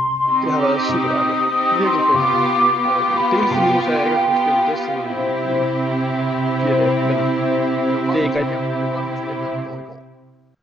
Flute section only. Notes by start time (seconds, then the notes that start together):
Already playing: C6
0.59 D6
0.91 D#6
1.84 C6
2.17 D6
3.17 B5
3.53 G5
4.73 F5
5.13 C5